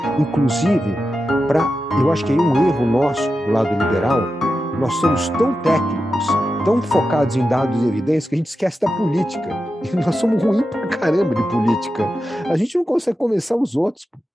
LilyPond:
<<
  \new Staff \with { instrumentName = "Grand piano" } { \time 2/4 \key des \major \tempo 4 = 96 << { aes''8. f''16 ees''8. f''16 | f'''8 des'''8 c'''8. bes''16 | aes''8. f''16 ees''8. f''16 | \key f \minor f'''8 ees'''8 des'''8. c'''16 |
ees'''8 des'''8 c'''8. bes''16 | des'''8 c'''8 bes''8. aes''16 | g''4 r4 | bes''8 aes''16 f''16 g''8. f''16 |
e''8 des''16 c''16 bes'16 c''16 des''16 c''16 | c'''16 aes''16 bes''8 aes''8. g''16 | } \\ { <des' bes'>2 | <des' aes'>4 <ees' aes'>4 | <des' aes'>2 | <c' aes'>4 <c' g'>4 |
<c' f'>4 <bes e'>4 | <c' f'>4 <des' g'>4 | r2 | r2 |
r2 | r2 | } >> }
  \new Staff \with { instrumentName = "Grand piano" } { \clef bass \time 2/4 \key des \major <bes,, bes,>8 bes,8 bes,8 bes,8 | <des, des>8 des8 aes,8 aes,8 | <des, des>8 des8 des8 des8 | \key f \minor <f, f>8 f8 e8 e8 |
<f, f>8 f8 g,8 g,8 | <aes,, aes,>8 aes,8 bes,8 bes,8 | <c c' g'>4 r4 | f16 aes'16 c'16 aes16 f16 aes'16 c'16 aes16 |
c'16 bes'16 c'16 bes'16 c'16 c'16 bes'16 c'16 | f16 aes'16 c'16 aes'16 f16 c'16 aes'16 c'16 | }
>>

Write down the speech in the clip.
inclusive para, eu acho que é um erro nosso do lado liberal, nós somos tão técnicos, tão focados em dados e evidências, que a gente esquece da política. E nós somos ruins pra caramba de política. A gente não consegue convencer os outros.